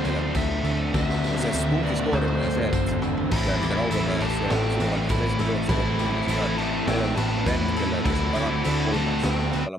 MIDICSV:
0, 0, Header, 1, 8, 480
1, 0, Start_track
1, 0, Tempo, 593472
1, 764, Time_signature, 4, 2, 24, 8
1, 7841, End_track
2, 0, Start_track
2, 0, Title_t, "Clean electric guitar"
2, 0, Program_c, 0, 27
2, 0, Note_on_c, 0, 72, 85
2, 39, Note_off_c, 0, 72, 0
2, 39, Note_on_c, 0, 72, 80
2, 281, Note_on_c, 0, 69, 85
2, 519, Note_off_c, 0, 69, 0
2, 519, Note_on_c, 0, 69, 85
2, 761, Note_off_c, 0, 69, 0
2, 764, Note_on_c, 0, 69, 83
2, 1240, Note_off_c, 0, 69, 0
2, 1243, Note_off_c, 0, 72, 0
2, 1243, Note_on_c, 0, 72, 89
2, 1484, Note_off_c, 0, 72, 0
2, 1491, Note_on_c, 0, 71, 72
2, 1722, Note_off_c, 0, 71, 0
2, 1725, Note_on_c, 0, 72, 85
2, 1959, Note_off_c, 0, 72, 0
2, 1969, Note_on_c, 0, 72, 73
2, 2202, Note_off_c, 0, 72, 0
2, 2205, Note_on_c, 0, 69, 80
2, 2437, Note_off_c, 0, 69, 0
2, 2447, Note_on_c, 0, 69, 79
2, 2675, Note_off_c, 0, 69, 0
2, 2685, Note_on_c, 0, 69, 84
2, 2922, Note_off_c, 0, 69, 0
2, 2925, Note_on_c, 0, 67, 83
2, 3166, Note_off_c, 0, 67, 0
2, 3169, Note_on_c, 0, 69, 84
2, 3408, Note_off_c, 0, 69, 0
2, 3411, Note_on_c, 0, 67, 75
2, 3652, Note_off_c, 0, 67, 0
2, 3655, Note_on_c, 0, 69, 77
2, 3892, Note_on_c, 0, 71, 75
2, 3916, Note_off_c, 0, 69, 0
2, 4366, Note_off_c, 0, 71, 0
2, 4370, Note_on_c, 0, 69, 84
2, 4618, Note_off_c, 0, 69, 0
2, 4618, Note_on_c, 0, 69, 99
2, 4846, Note_off_c, 0, 69, 0
2, 4849, Note_on_c, 0, 67, 85
2, 5086, Note_off_c, 0, 67, 0
2, 5098, Note_on_c, 0, 69, 92
2, 5332, Note_off_c, 0, 69, 0
2, 5335, Note_on_c, 0, 67, 71
2, 5565, Note_on_c, 0, 69, 92
2, 5569, Note_off_c, 0, 67, 0
2, 5800, Note_off_c, 0, 69, 0
2, 5803, Note_on_c, 0, 71, 78
2, 6282, Note_off_c, 0, 71, 0
2, 6285, Note_on_c, 0, 69, 91
2, 6510, Note_off_c, 0, 69, 0
2, 6520, Note_on_c, 0, 69, 103
2, 6758, Note_off_c, 0, 69, 0
2, 6761, Note_on_c, 0, 67, 78
2, 6989, Note_off_c, 0, 67, 0
2, 6993, Note_on_c, 0, 69, 94
2, 7232, Note_off_c, 0, 69, 0
2, 7235, Note_on_c, 0, 67, 73
2, 7467, Note_off_c, 0, 67, 0
2, 7471, Note_on_c, 0, 69, 88
2, 7711, Note_off_c, 0, 69, 0
2, 7714, Note_on_c, 0, 71, 74
2, 7841, Note_off_c, 0, 71, 0
2, 7841, End_track
3, 0, Start_track
3, 0, Title_t, "Lead electric guitar"
3, 0, Program_c, 1, 29
3, 0, Note_on_c, 1, 72, 94
3, 296, Note_on_c, 1, 76, 99
3, 299, Note_off_c, 1, 72, 0
3, 625, Note_off_c, 1, 76, 0
3, 779, Note_on_c, 1, 76, 103
3, 1487, Note_off_c, 1, 76, 0
3, 1491, Note_on_c, 1, 74, 86
3, 1735, Note_off_c, 1, 74, 0
3, 1735, Note_on_c, 1, 72, 74
3, 2418, Note_off_c, 1, 72, 0
3, 2688, Note_on_c, 1, 64, 106
3, 3412, Note_on_c, 1, 62, 92
3, 3428, Note_off_c, 1, 64, 0
3, 3646, Note_off_c, 1, 62, 0
3, 3649, Note_on_c, 1, 60, 96
3, 4125, Note_on_c, 1, 64, 117
3, 4141, Note_off_c, 1, 60, 0
3, 4460, Note_off_c, 1, 64, 0
3, 4601, Note_on_c, 1, 64, 115
3, 5319, Note_on_c, 1, 62, 106
3, 5343, Note_off_c, 1, 64, 0
3, 5553, Note_off_c, 1, 62, 0
3, 5556, Note_on_c, 1, 60, 97
3, 5792, Note_off_c, 1, 60, 0
3, 5795, Note_on_c, 1, 62, 97
3, 6039, Note_on_c, 1, 64, 104
3, 6046, Note_off_c, 1, 62, 0
3, 6375, Note_off_c, 1, 64, 0
3, 6510, Note_on_c, 1, 64, 116
3, 7220, Note_on_c, 1, 62, 88
3, 7256, Note_off_c, 1, 64, 0
3, 7468, Note_off_c, 1, 62, 0
3, 7471, Note_on_c, 1, 60, 90
3, 7841, Note_off_c, 1, 60, 0
3, 7841, End_track
4, 0, Start_track
4, 0, Title_t, "Overdriven electric guitar"
4, 0, Program_c, 2, 29
4, 0, Note_on_c, 2, 50, 71
4, 0, Note_on_c, 2, 57, 79
4, 0, Note_on_c, 2, 60, 80
4, 0, Note_on_c, 2, 66, 89
4, 741, Note_off_c, 2, 50, 0
4, 743, Note_off_c, 2, 66, 0
4, 756, Note_off_c, 2, 57, 0
4, 764, Note_off_c, 2, 60, 0
4, 767, Note_on_c, 2, 60, 92
4, 773, Note_on_c, 2, 66, 109
4, 1467, Note_off_c, 2, 66, 0
4, 1472, Note_off_c, 2, 60, 0
4, 1477, Note_on_c, 2, 66, 81
4, 1489, Note_on_c, 2, 60, 75
4, 2667, Note_off_c, 2, 66, 0
4, 2673, Note_off_c, 2, 60, 0
4, 2701, Note_on_c, 2, 60, 104
4, 2704, Note_on_c, 2, 64, 93
4, 3399, Note_off_c, 2, 64, 0
4, 3402, Note_on_c, 2, 64, 88
4, 3404, Note_off_c, 2, 60, 0
4, 3407, Note_on_c, 2, 60, 82
4, 4589, Note_off_c, 2, 64, 0
4, 4614, Note_off_c, 2, 60, 0
4, 4617, Note_on_c, 2, 60, 103
4, 4623, Note_on_c, 2, 64, 89
4, 5299, Note_off_c, 2, 64, 0
4, 5309, Note_on_c, 2, 64, 86
4, 5315, Note_off_c, 2, 60, 0
4, 5318, Note_on_c, 2, 60, 92
4, 6500, Note_off_c, 2, 64, 0
4, 6505, Note_off_c, 2, 60, 0
4, 6518, Note_on_c, 2, 60, 91
4, 6523, Note_on_c, 2, 66, 84
4, 7219, Note_off_c, 2, 66, 0
4, 7221, Note_off_c, 2, 60, 0
4, 7223, Note_on_c, 2, 66, 92
4, 7231, Note_on_c, 2, 60, 88
4, 7841, Note_off_c, 2, 60, 0
4, 7841, Note_off_c, 2, 66, 0
4, 7841, End_track
5, 0, Start_track
5, 0, Title_t, "Overdriven electric guitar"
5, 0, Program_c, 3, 29
5, 0, Note_on_c, 3, 50, 93
5, 0, Note_on_c, 3, 57, 102
5, 0, Note_on_c, 3, 62, 110
5, 278, Note_off_c, 3, 50, 0
5, 288, Note_on_c, 3, 50, 95
5, 289, Note_off_c, 3, 62, 0
5, 292, Note_off_c, 3, 57, 0
5, 295, Note_on_c, 3, 57, 87
5, 299, Note_on_c, 3, 62, 88
5, 516, Note_off_c, 3, 50, 0
5, 526, Note_off_c, 3, 57, 0
5, 526, Note_on_c, 3, 50, 89
5, 528, Note_off_c, 3, 62, 0
5, 529, Note_on_c, 3, 57, 89
5, 538, Note_on_c, 3, 62, 108
5, 756, Note_off_c, 3, 50, 0
5, 758, Note_off_c, 3, 57, 0
5, 761, Note_off_c, 3, 62, 0
5, 766, Note_on_c, 3, 50, 89
5, 767, Note_on_c, 3, 57, 110
5, 771, Note_on_c, 3, 62, 116
5, 1230, Note_off_c, 3, 50, 0
5, 1233, Note_off_c, 3, 57, 0
5, 1240, Note_off_c, 3, 62, 0
5, 1240, Note_on_c, 3, 50, 81
5, 1243, Note_on_c, 3, 57, 78
5, 1250, Note_on_c, 3, 62, 85
5, 1472, Note_off_c, 3, 50, 0
5, 1477, Note_off_c, 3, 57, 0
5, 1479, Note_off_c, 3, 62, 0
5, 1481, Note_on_c, 3, 50, 82
5, 1486, Note_on_c, 3, 57, 86
5, 1489, Note_on_c, 3, 62, 92
5, 1713, Note_off_c, 3, 50, 0
5, 1717, Note_off_c, 3, 57, 0
5, 1723, Note_off_c, 3, 62, 0
5, 1723, Note_on_c, 3, 50, 89
5, 1727, Note_on_c, 3, 57, 95
5, 1733, Note_on_c, 3, 62, 102
5, 2196, Note_off_c, 3, 50, 0
5, 2199, Note_off_c, 3, 57, 0
5, 2204, Note_off_c, 3, 62, 0
5, 2205, Note_on_c, 3, 50, 82
5, 2209, Note_on_c, 3, 57, 92
5, 2214, Note_on_c, 3, 62, 92
5, 2437, Note_off_c, 3, 50, 0
5, 2442, Note_off_c, 3, 57, 0
5, 2447, Note_on_c, 3, 50, 88
5, 2449, Note_off_c, 3, 62, 0
5, 2451, Note_on_c, 3, 57, 88
5, 2459, Note_on_c, 3, 62, 97
5, 2672, Note_off_c, 3, 50, 0
5, 2674, Note_off_c, 3, 57, 0
5, 2678, Note_off_c, 3, 62, 0
5, 2688, Note_on_c, 3, 45, 89
5, 2690, Note_on_c, 3, 52, 102
5, 2697, Note_on_c, 3, 57, 107
5, 3160, Note_off_c, 3, 45, 0
5, 3163, Note_on_c, 3, 45, 82
5, 3164, Note_off_c, 3, 52, 0
5, 3167, Note_off_c, 3, 57, 0
5, 3167, Note_on_c, 3, 52, 82
5, 3171, Note_on_c, 3, 57, 95
5, 3400, Note_off_c, 3, 45, 0
5, 3401, Note_off_c, 3, 52, 0
5, 3403, Note_on_c, 3, 45, 77
5, 3404, Note_on_c, 3, 52, 88
5, 3408, Note_off_c, 3, 57, 0
5, 3411, Note_on_c, 3, 57, 97
5, 3632, Note_off_c, 3, 45, 0
5, 3639, Note_off_c, 3, 52, 0
5, 3642, Note_on_c, 3, 45, 99
5, 3645, Note_off_c, 3, 57, 0
5, 3648, Note_on_c, 3, 52, 92
5, 3648, Note_on_c, 3, 57, 104
5, 4114, Note_off_c, 3, 45, 0
5, 4115, Note_off_c, 3, 52, 0
5, 4124, Note_on_c, 3, 45, 91
5, 4125, Note_on_c, 3, 52, 93
5, 4130, Note_off_c, 3, 57, 0
5, 4133, Note_on_c, 3, 57, 98
5, 4359, Note_off_c, 3, 45, 0
5, 4364, Note_off_c, 3, 52, 0
5, 4369, Note_on_c, 3, 45, 93
5, 4371, Note_off_c, 3, 57, 0
5, 4374, Note_on_c, 3, 52, 100
5, 4374, Note_on_c, 3, 57, 97
5, 4597, Note_off_c, 3, 45, 0
5, 4602, Note_off_c, 3, 52, 0
5, 4607, Note_on_c, 3, 45, 99
5, 4611, Note_off_c, 3, 57, 0
5, 4612, Note_on_c, 3, 52, 96
5, 4614, Note_on_c, 3, 57, 113
5, 5070, Note_off_c, 3, 45, 0
5, 5074, Note_off_c, 3, 52, 0
5, 5080, Note_on_c, 3, 45, 89
5, 5082, Note_off_c, 3, 57, 0
5, 5083, Note_on_c, 3, 52, 96
5, 5086, Note_on_c, 3, 57, 91
5, 5309, Note_off_c, 3, 45, 0
5, 5315, Note_off_c, 3, 52, 0
5, 5319, Note_on_c, 3, 45, 78
5, 5324, Note_off_c, 3, 57, 0
5, 5324, Note_on_c, 3, 52, 96
5, 5328, Note_on_c, 3, 57, 97
5, 5543, Note_off_c, 3, 45, 0
5, 5548, Note_off_c, 3, 52, 0
5, 5553, Note_off_c, 3, 57, 0
5, 5553, Note_on_c, 3, 45, 112
5, 5557, Note_on_c, 3, 52, 112
5, 5562, Note_on_c, 3, 57, 102
5, 6020, Note_off_c, 3, 45, 0
5, 6022, Note_off_c, 3, 52, 0
5, 6028, Note_off_c, 3, 57, 0
5, 6029, Note_on_c, 3, 45, 95
5, 6032, Note_on_c, 3, 52, 85
5, 6038, Note_on_c, 3, 57, 102
5, 6263, Note_off_c, 3, 45, 0
5, 6271, Note_off_c, 3, 52, 0
5, 6273, Note_off_c, 3, 57, 0
5, 6273, Note_on_c, 3, 45, 93
5, 6281, Note_on_c, 3, 52, 97
5, 6283, Note_on_c, 3, 57, 125
5, 6503, Note_off_c, 3, 45, 0
5, 6507, Note_off_c, 3, 52, 0
5, 6508, Note_off_c, 3, 57, 0
5, 6513, Note_on_c, 3, 50, 105
5, 6518, Note_on_c, 3, 57, 101
5, 6519, Note_on_c, 3, 62, 102
5, 6980, Note_off_c, 3, 50, 0
5, 6986, Note_off_c, 3, 57, 0
5, 6989, Note_on_c, 3, 50, 89
5, 6996, Note_on_c, 3, 57, 82
5, 6998, Note_off_c, 3, 62, 0
5, 7002, Note_on_c, 3, 62, 93
5, 7229, Note_off_c, 3, 50, 0
5, 7233, Note_off_c, 3, 57, 0
5, 7239, Note_on_c, 3, 50, 77
5, 7242, Note_on_c, 3, 57, 95
5, 7244, Note_off_c, 3, 62, 0
5, 7247, Note_on_c, 3, 62, 98
5, 7461, Note_off_c, 3, 50, 0
5, 7464, Note_off_c, 3, 57, 0
5, 7469, Note_off_c, 3, 62, 0
5, 7471, Note_on_c, 3, 50, 104
5, 7473, Note_on_c, 3, 57, 99
5, 7479, Note_on_c, 3, 62, 125
5, 7841, Note_off_c, 3, 50, 0
5, 7841, Note_off_c, 3, 57, 0
5, 7841, Note_off_c, 3, 62, 0
5, 7841, End_track
6, 0, Start_track
6, 0, Title_t, "Overdriven electric guitar"
6, 0, Program_c, 4, 29
6, 0, Note_on_c, 4, 50, 90
6, 0, Note_on_c, 4, 57, 91
6, 0, Note_on_c, 4, 60, 95
6, 0, Note_on_c, 4, 66, 92
6, 746, Note_off_c, 4, 50, 0
6, 759, Note_off_c, 4, 66, 0
6, 759, Note_on_c, 4, 50, 95
6, 764, Note_off_c, 4, 57, 0
6, 767, Note_on_c, 4, 57, 88
6, 774, Note_off_c, 4, 60, 0
6, 777, Note_on_c, 4, 60, 91
6, 786, Note_on_c, 4, 66, 88
6, 2669, Note_off_c, 4, 50, 0
6, 2673, Note_off_c, 4, 57, 0
6, 2678, Note_off_c, 4, 60, 0
6, 2678, Note_on_c, 4, 45, 96
6, 2682, Note_off_c, 4, 66, 0
6, 2687, Note_on_c, 4, 52, 93
6, 2695, Note_on_c, 4, 57, 81
6, 2705, Note_on_c, 4, 60, 85
6, 2712, Note_on_c, 4, 64, 88
6, 4587, Note_off_c, 4, 45, 0
6, 4591, Note_off_c, 4, 52, 0
6, 4596, Note_on_c, 4, 45, 82
6, 4604, Note_off_c, 4, 64, 0
6, 4606, Note_on_c, 4, 52, 92
6, 4610, Note_off_c, 4, 57, 0
6, 4613, Note_on_c, 4, 57, 92
6, 4614, Note_off_c, 4, 60, 0
6, 4617, Note_on_c, 4, 60, 98
6, 4622, Note_on_c, 4, 64, 102
6, 6498, Note_off_c, 4, 52, 0
6, 6501, Note_on_c, 4, 50, 94
6, 6503, Note_off_c, 4, 45, 0
6, 6504, Note_off_c, 4, 57, 0
6, 6514, Note_off_c, 4, 60, 0
6, 6514, Note_on_c, 4, 57, 95
6, 6516, Note_off_c, 4, 64, 0
6, 6524, Note_on_c, 4, 60, 86
6, 6535, Note_on_c, 4, 66, 105
6, 7841, Note_off_c, 4, 50, 0
6, 7841, Note_off_c, 4, 57, 0
6, 7841, Note_off_c, 4, 60, 0
6, 7841, Note_off_c, 4, 66, 0
6, 7841, End_track
7, 0, Start_track
7, 0, Title_t, "Picked electric bass"
7, 0, Program_c, 5, 34
7, 42, Note_on_c, 5, 38, 81
7, 254, Note_off_c, 5, 38, 0
7, 286, Note_on_c, 5, 38, 96
7, 496, Note_off_c, 5, 38, 0
7, 515, Note_on_c, 5, 38, 82
7, 730, Note_off_c, 5, 38, 0
7, 762, Note_on_c, 5, 38, 92
7, 1185, Note_off_c, 5, 38, 0
7, 1243, Note_on_c, 5, 38, 78
7, 1666, Note_off_c, 5, 38, 0
7, 1718, Note_on_c, 5, 38, 91
7, 1932, Note_off_c, 5, 38, 0
7, 1969, Note_on_c, 5, 38, 85
7, 2178, Note_off_c, 5, 38, 0
7, 2207, Note_on_c, 5, 31, 81
7, 2628, Note_off_c, 5, 31, 0
7, 2685, Note_on_c, 5, 33, 105
7, 2896, Note_off_c, 5, 33, 0
7, 2925, Note_on_c, 5, 33, 79
7, 3136, Note_off_c, 5, 33, 0
7, 3168, Note_on_c, 5, 33, 83
7, 3377, Note_off_c, 5, 33, 0
7, 3404, Note_on_c, 5, 33, 88
7, 3616, Note_off_c, 5, 33, 0
7, 3653, Note_on_c, 5, 33, 93
7, 3860, Note_off_c, 5, 33, 0
7, 3887, Note_on_c, 5, 33, 91
7, 4097, Note_off_c, 5, 33, 0
7, 4123, Note_on_c, 5, 33, 90
7, 4335, Note_off_c, 5, 33, 0
7, 4366, Note_on_c, 5, 33, 91
7, 4576, Note_off_c, 5, 33, 0
7, 4603, Note_on_c, 5, 33, 101
7, 5025, Note_off_c, 5, 33, 0
7, 5074, Note_on_c, 5, 33, 88
7, 5500, Note_off_c, 5, 33, 0
7, 5560, Note_on_c, 5, 33, 92
7, 5772, Note_off_c, 5, 33, 0
7, 5801, Note_on_c, 5, 33, 89
7, 6012, Note_off_c, 5, 33, 0
7, 6037, Note_on_c, 5, 40, 89
7, 6460, Note_off_c, 5, 40, 0
7, 6516, Note_on_c, 5, 38, 109
7, 6729, Note_off_c, 5, 38, 0
7, 6760, Note_on_c, 5, 38, 89
7, 6971, Note_off_c, 5, 38, 0
7, 7005, Note_on_c, 5, 38, 93
7, 7214, Note_off_c, 5, 38, 0
7, 7240, Note_on_c, 5, 38, 97
7, 7451, Note_off_c, 5, 38, 0
7, 7476, Note_on_c, 5, 38, 98
7, 7688, Note_off_c, 5, 38, 0
7, 7721, Note_on_c, 5, 38, 94
7, 7841, Note_off_c, 5, 38, 0
7, 7841, End_track
8, 0, Start_track
8, 0, Title_t, "Drums"
8, 37, Note_on_c, 9, 49, 56
8, 40, Note_on_c, 9, 54, 65
8, 118, Note_off_c, 9, 49, 0
8, 121, Note_off_c, 9, 54, 0
8, 281, Note_on_c, 9, 54, 89
8, 282, Note_on_c, 9, 36, 85
8, 285, Note_on_c, 9, 49, 82
8, 362, Note_off_c, 9, 54, 0
8, 363, Note_off_c, 9, 36, 0
8, 365, Note_off_c, 9, 49, 0
8, 521, Note_on_c, 9, 49, 60
8, 523, Note_on_c, 9, 54, 72
8, 602, Note_off_c, 9, 49, 0
8, 604, Note_off_c, 9, 54, 0
8, 762, Note_on_c, 9, 54, 64
8, 763, Note_on_c, 9, 36, 105
8, 763, Note_on_c, 9, 38, 58
8, 843, Note_off_c, 9, 54, 0
8, 844, Note_off_c, 9, 36, 0
8, 844, Note_off_c, 9, 38, 0
8, 885, Note_on_c, 9, 38, 60
8, 966, Note_off_c, 9, 38, 0
8, 1003, Note_on_c, 9, 54, 68
8, 1006, Note_on_c, 9, 38, 62
8, 1083, Note_off_c, 9, 54, 0
8, 1087, Note_off_c, 9, 38, 0
8, 1123, Note_on_c, 9, 38, 63
8, 1204, Note_off_c, 9, 38, 0
8, 1245, Note_on_c, 9, 48, 77
8, 1246, Note_on_c, 9, 54, 86
8, 1326, Note_off_c, 9, 48, 0
8, 1327, Note_off_c, 9, 54, 0
8, 1363, Note_on_c, 9, 48, 71
8, 1444, Note_off_c, 9, 48, 0
8, 1481, Note_on_c, 9, 48, 76
8, 1483, Note_on_c, 9, 54, 26
8, 1562, Note_off_c, 9, 48, 0
8, 1564, Note_off_c, 9, 54, 0
8, 1605, Note_on_c, 9, 47, 65
8, 1686, Note_off_c, 9, 47, 0
8, 1722, Note_on_c, 9, 47, 87
8, 1728, Note_on_c, 9, 54, 26
8, 1802, Note_off_c, 9, 47, 0
8, 1809, Note_off_c, 9, 54, 0
8, 1843, Note_on_c, 9, 47, 86
8, 1924, Note_off_c, 9, 47, 0
8, 1963, Note_on_c, 9, 45, 91
8, 1971, Note_on_c, 9, 54, 61
8, 2044, Note_off_c, 9, 45, 0
8, 2052, Note_off_c, 9, 54, 0
8, 2083, Note_on_c, 9, 45, 74
8, 2164, Note_off_c, 9, 45, 0
8, 2206, Note_on_c, 9, 36, 93
8, 2207, Note_on_c, 9, 54, 87
8, 2208, Note_on_c, 9, 45, 88
8, 2287, Note_off_c, 9, 36, 0
8, 2288, Note_off_c, 9, 54, 0
8, 2289, Note_off_c, 9, 45, 0
8, 2324, Note_on_c, 9, 43, 83
8, 2405, Note_off_c, 9, 43, 0
8, 2442, Note_on_c, 9, 43, 108
8, 2451, Note_on_c, 9, 54, 69
8, 2522, Note_off_c, 9, 43, 0
8, 2532, Note_off_c, 9, 54, 0
8, 2567, Note_on_c, 9, 43, 92
8, 2648, Note_off_c, 9, 43, 0
8, 2679, Note_on_c, 9, 49, 85
8, 2679, Note_on_c, 9, 57, 124
8, 2685, Note_on_c, 9, 36, 101
8, 2692, Note_on_c, 9, 54, 82
8, 2760, Note_off_c, 9, 49, 0
8, 2760, Note_off_c, 9, 57, 0
8, 2766, Note_off_c, 9, 36, 0
8, 2773, Note_off_c, 9, 54, 0
8, 2922, Note_on_c, 9, 49, 56
8, 2932, Note_on_c, 9, 54, 84
8, 3003, Note_off_c, 9, 49, 0
8, 3013, Note_off_c, 9, 54, 0
8, 3160, Note_on_c, 9, 49, 84
8, 3169, Note_on_c, 9, 54, 101
8, 3241, Note_off_c, 9, 49, 0
8, 3250, Note_off_c, 9, 54, 0
8, 3400, Note_on_c, 9, 49, 64
8, 3408, Note_on_c, 9, 54, 37
8, 3481, Note_off_c, 9, 49, 0
8, 3489, Note_off_c, 9, 54, 0
8, 3641, Note_on_c, 9, 38, 110
8, 3641, Note_on_c, 9, 49, 74
8, 3722, Note_off_c, 9, 38, 0
8, 3722, Note_off_c, 9, 49, 0
8, 3882, Note_on_c, 9, 54, 84
8, 3889, Note_on_c, 9, 49, 64
8, 3963, Note_off_c, 9, 54, 0
8, 3970, Note_off_c, 9, 49, 0
8, 4118, Note_on_c, 9, 54, 93
8, 4125, Note_on_c, 9, 36, 84
8, 4126, Note_on_c, 9, 49, 79
8, 4199, Note_off_c, 9, 54, 0
8, 4206, Note_off_c, 9, 36, 0
8, 4206, Note_off_c, 9, 49, 0
8, 4360, Note_on_c, 9, 54, 78
8, 4365, Note_on_c, 9, 49, 60
8, 4441, Note_off_c, 9, 54, 0
8, 4445, Note_off_c, 9, 49, 0
8, 4603, Note_on_c, 9, 36, 111
8, 4603, Note_on_c, 9, 49, 78
8, 4605, Note_on_c, 9, 54, 78
8, 4684, Note_off_c, 9, 36, 0
8, 4684, Note_off_c, 9, 49, 0
8, 4686, Note_off_c, 9, 54, 0
8, 4845, Note_on_c, 9, 49, 53
8, 4848, Note_on_c, 9, 54, 75
8, 4926, Note_off_c, 9, 49, 0
8, 4928, Note_off_c, 9, 54, 0
8, 5080, Note_on_c, 9, 49, 90
8, 5088, Note_on_c, 9, 54, 103
8, 5160, Note_off_c, 9, 49, 0
8, 5168, Note_off_c, 9, 54, 0
8, 5324, Note_on_c, 9, 49, 62
8, 5327, Note_on_c, 9, 54, 33
8, 5405, Note_off_c, 9, 49, 0
8, 5408, Note_off_c, 9, 54, 0
8, 5560, Note_on_c, 9, 38, 113
8, 5560, Note_on_c, 9, 49, 85
8, 5641, Note_off_c, 9, 38, 0
8, 5641, Note_off_c, 9, 49, 0
8, 5681, Note_on_c, 9, 38, 34
8, 5761, Note_off_c, 9, 38, 0
8, 5801, Note_on_c, 9, 49, 74
8, 5802, Note_on_c, 9, 54, 76
8, 5882, Note_off_c, 9, 49, 0
8, 5883, Note_off_c, 9, 54, 0
8, 6037, Note_on_c, 9, 36, 88
8, 6037, Note_on_c, 9, 49, 93
8, 6046, Note_on_c, 9, 54, 90
8, 6118, Note_off_c, 9, 36, 0
8, 6118, Note_off_c, 9, 49, 0
8, 6127, Note_off_c, 9, 54, 0
8, 6280, Note_on_c, 9, 49, 66
8, 6285, Note_on_c, 9, 54, 74
8, 6360, Note_off_c, 9, 49, 0
8, 6366, Note_off_c, 9, 54, 0
8, 6514, Note_on_c, 9, 49, 81
8, 6515, Note_on_c, 9, 36, 109
8, 6522, Note_on_c, 9, 54, 76
8, 6595, Note_off_c, 9, 49, 0
8, 6596, Note_off_c, 9, 36, 0
8, 6602, Note_off_c, 9, 54, 0
8, 6753, Note_on_c, 9, 49, 62
8, 6758, Note_on_c, 9, 54, 88
8, 6834, Note_off_c, 9, 49, 0
8, 6839, Note_off_c, 9, 54, 0
8, 6991, Note_on_c, 9, 54, 92
8, 6996, Note_on_c, 9, 49, 93
8, 7072, Note_off_c, 9, 54, 0
8, 7077, Note_off_c, 9, 49, 0
8, 7232, Note_on_c, 9, 49, 61
8, 7235, Note_on_c, 9, 54, 33
8, 7313, Note_off_c, 9, 49, 0
8, 7316, Note_off_c, 9, 54, 0
8, 7469, Note_on_c, 9, 38, 110
8, 7469, Note_on_c, 9, 49, 81
8, 7550, Note_off_c, 9, 38, 0
8, 7550, Note_off_c, 9, 49, 0
8, 7588, Note_on_c, 9, 38, 35
8, 7669, Note_off_c, 9, 38, 0
8, 7707, Note_on_c, 9, 49, 65
8, 7711, Note_on_c, 9, 54, 75
8, 7788, Note_off_c, 9, 49, 0
8, 7792, Note_off_c, 9, 54, 0
8, 7841, End_track
0, 0, End_of_file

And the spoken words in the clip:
meil on. nagu see punkti skoorimine, see, et, et äh, mida kaugemale see sinu valitud meeskond jõuab, seda rohkem punni sa saad. meil on vend, kelle, kes on tagantpoolt kolmas tal